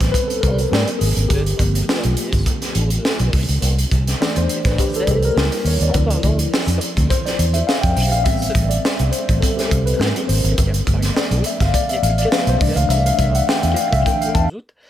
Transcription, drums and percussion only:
0.01 kick, snare, closed hi-hat
0.14 kick, closed hi-hat
0.30 closed hi-hat
0.43 kick, closed hi-hat
0.58 closed hi-hat
0.73 snare
0.87 closed hi-hat
1.01 open hi-hat
1.17 closed hi-hat
1.30 kick, closed hi-hat
1.46 closed hi-hat
1.59 kick, closed hi-hat
1.75 closed hi-hat
1.89 snare
2.03 closed hi-hat
2.17 closed hi-hat
2.33 kick, closed hi-hat
2.46 kick, closed hi-hat
2.62 snare, closed hi-hat
2.75 closed hi-hat
2.90 closed hi-hat
3.05 snare
3.19 closed hi-hat
3.33 kick, open hi-hat
3.49 closed hi-hat
3.62 closed hi-hat
3.79 closed hi-hat
3.91 kick, closed hi-hat
4.07 snare, closed hi-hat
4.22 snare
4.36 closed hi-hat
4.49 closed hi-hat
4.65 kick, snare, closed hi-hat
4.78 kick, closed hi-hat
4.94 closed hi-hat
5.07 kick, closed hi-hat
5.23 closed hi-hat
5.38 snare
5.52 closed hi-hat
5.66 open hi-hat
5.81 closed hi-hat
5.94 kick, closed hi-hat
6.10 closed hi-hat
6.23 kick, closed hi-hat
6.39 closed hi-hat
6.54 snare
6.68 closed hi-hat
6.81 closed hi-hat
6.97 kick, closed hi-hat
7.10 kick, closed hi-hat
7.26 snare, closed hi-hat
7.39 closed hi-hat
7.54 closed hi-hat
7.69 snare
7.83 kick, closed hi-hat
7.97 open hi-hat
8.12 closed hi-hat
8.26 kick, closed hi-hat
8.42 closed hi-hat
8.55 kick, closed hi-hat
8.71 closed hi-hat
8.85 snare
8.99 closed hi-hat
9.13 closed hi-hat
9.29 kick, closed hi-hat
9.42 kick, closed hi-hat
9.59 snare, closed hi-hat
9.71 kick, closed hi-hat
9.87 closed hi-hat
10.01 snare
10.16 closed hi-hat
10.29 open hi-hat
10.44 closed hi-hat
10.58 kick, closed hi-hat
10.74 closed hi-hat
10.87 kick, closed hi-hat
11.02 snare, closed hi-hat
11.16 snare
11.31 closed hi-hat
11.44 closed hi-hat
11.60 kick, snare, closed hi-hat
11.74 kick, closed hi-hat
11.89 closed hi-hat
12.03 closed hi-hat
12.18 closed hi-hat
12.32 snare
12.47 closed hi-hat
12.61 kick, open hi-hat
12.77 closed hi-hat
12.90 closed hi-hat
13.06 closed hi-hat
13.19 kick, closed hi-hat
13.35 closed hi-hat
13.49 snare
13.63 closed hi-hat
13.76 closed hi-hat
13.93 kick, closed hi-hat
14.06 kick, closed hi-hat
14.22 closed hi-hat
14.35 kick, closed hi-hat

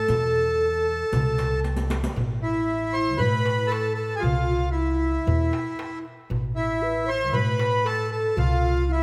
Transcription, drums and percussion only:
0.08 riq, darbuka dum
0.34 riq, darbuka ka
0.88 darbuka ka
1.13 riq, darbuka dum
1.26 riq, darbuka ka
1.38 riq, darbuka tek
1.53 darbuka ka
1.64 riq, darbuka tek
1.76 riq, darbuka ka
1.90 riq, darbuka tek
2.04 riq, darbuka ka
2.17 darbuka dum
2.30 darbuka ka
2.43 darbuka ka
2.68 darbuka ka
3.20 darbuka dum
3.45 darbuka tek
3.59 darbuka ka
3.72 darbuka tek
3.98 darbuka ka
4.24 darbuka dum
4.51 darbuka ka
4.76 darbuka ka
5.28 darbuka dum
5.53 darbuka tek
5.66 darbuka ka
5.79 darbuka tek
6.05 darbuka ka
6.31 darbuka dum
6.45 darbuka ka
6.57 darbuka ka
6.83 darbuka ka
7.33 darbuka dum
7.59 darbuka tek
7.73 darbuka ka
7.86 darbuka tek
8.12 darbuka ka
8.38 darbuka dum
8.63 darbuka ka
8.90 darbuka ka

